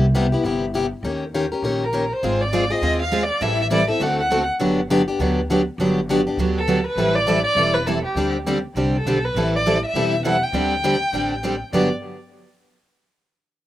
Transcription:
Already playing: C2
0.15 C3 G3 B3 E4 G4
0.32 B3 E4 G4
0.44 G1 C3 G3 B3 E4 G4
0.74 C3 G3 B3 E4 G4
1.03 D#2 D#3 A#3 C#4 G4 A#4
1.34 D#3 A#3 C#4 G4 A#4
1.52 C#4 G4 A#4
1.62 A#1 D#3 A#3 C#4 G4 A#4
1.84 A#4
1.93 D#3 A#3 C#4 G4 A#4
2.13 C5
2.23 G#1 G#3 C4 F4 G#4
2.41 D5
2.53 G#3 C4 F4 G#4
2.70 C4 F4 G#4 D#5
2.82 D#2 G#3 C4 F4 G#4
3.02 F5
3.12 G#3 C4 F4 G#4
3.23 D5
3.41 A1 E3 G3 C4 E4 A4 E5
3.62 E5
3.70 E3 G3 C4 E4 A4 D5
3.88 C4 E4 A4 E5
4.00 D2 D3 A3 C4 F#4 A4 F#5
4.20 F#5
4.31 D3 A3 C4 F#4 A4
4.60 G1 D3 F#3 B3 D4 G4
4.90 D3 F#3 B3 D4 G4
5.08 B3 D4 G4
5.19 D2 D3 F#3 B3 D4 G4
5.50 D3 F#3 B3 D4 G4
5.78 G1 D3 F#3 B3 D4 G4
6.09 D3 F#3 B3 D4 G4
6.27 B3 D4 G4
6.37 D2 D3 F#3 B3 D4 G4
6.58 A4
6.68 D3 F#3 B3 D4 G4
6.86 B4
6.96 A1 E3 G3 C4 E4 A4
7.16 D5
7.27 E3 G3 C4 E4 A4
7.44 D5
7.55 E1 E3 G3 C4 E4 A4
7.74 B4
7.87 E3 G3 C4 E4 A4
8.05 G4
8.15 D2 D3 G3 C4 D4 G4
8.46 D3 G3 C4 D4 G4
8.75 C2 D3 G3 C4 D4 G4
8.97 A4
9.05 B1 D3 G3 C4 D4 G4
9.25 B4
9.34 A1 E3 G3 C4 E4 A4
9.56 D5
9.67 E3 G3 C4 E4 A4
9.85 E5
9.94 E1 E3 G3 C4 E4 A4
10.24 E3 G3 C4 E4 A4 F#5
10.43 G5
10.52 D2 D3 G3 C4 D4 G4
10.84 D3 G3 C4 D4 G4
11.13 A1 D3 G3 C4 D4 G4
11.43 D3 G3 C4 D4 G4
11.73 G1 G2 D3 F#3 B3 D4 G4 D5

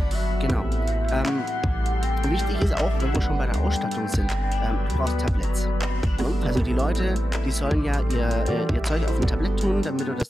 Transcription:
Already playing: G1 G2 F#3 B3 D4 F#4 D5 F#5 B5
0.11 F#3 E5, open hi-hat
0.48 A1 E3 A3 B3 C4 G4 A4 C6, kick, closed hi-hat
0.72 closed hi-hat
0.88 C4, closed hi-hat
1.08 closed hi-hat
1.26 E4 F#5, clap, closed hi-hat
1.47 closed hi-hat
1.64 A1 G3, kick
1.86 closed hi-hat
2.02 C4 G5, closed hi-hat
2.23 closed hi-hat
2.39 G3, closed hi-hat
2.55 E5
2.62 A1, kick
2.77 D4, clap, closed hi-hat
2.99 E4, closed hi-hat
3.05 F#5
3.14 G1 G2 G3 A3 B3 D4 F#4 B4 D5 B5, kick, closed hi-hat
3.24 B4
3.54 D2 G2 G5, closed hi-hat
3.76 closed hi-hat
3.91 A3, closed hi-hat
4.12 G1 B3, kick, closed hi-hat
4.30 C4, clap, closed hi-hat
4.52 D4, closed hi-hat
4.68 F#3
4.90 D2, closed hi-hat
5.05 B3, closed hi-hat
5.28 G1, kick, closed hi-hat
5.43 F#3, closed hi-hat
5.81 C4, clap, closed hi-hat
6.03 G1 D4, kick, closed hi-hat
6.18 F#3 G3 A3 B3 D4 F#4, cross-stick, open hi-hat
6.42 F#1
6.55 A1 A2 G3 B3 C4 E4 A4 G5 C6, kick, closed hi-hat
6.79 closed hi-hat
6.95 C4, closed hi-hat
7.16 closed hi-hat
7.33 E4, clap, closed hi-hat
7.55 closed hi-hat
7.71 A1 G3, kick
7.93 closed hi-hat
8.09 C4, closed hi-hat
8.31 closed hi-hat
8.46 E3 G3 F#4 D5, closed hi-hat
8.69 A1 G4 E5, kick
8.85 E4, clap, closed hi-hat
9.07 E4 C5, closed hi-hat
9.21 G1 G2 G3 B3 D4 F#4 A4 F#5 B5, kick, closed hi-hat
9.61 G2, closed hi-hat
9.83 closed hi-hat
9.99 B3, closed hi-hat

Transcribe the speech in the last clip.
genau. Ähm, wichtig ist auch, wenn wir schon bei der Ausstattung sind, ähm, du brauchst Tabletts. Ne? Also Mhm. die Leute, die sollen ja ihr, ihr, Zeug auf ein Tablett tun, damit du das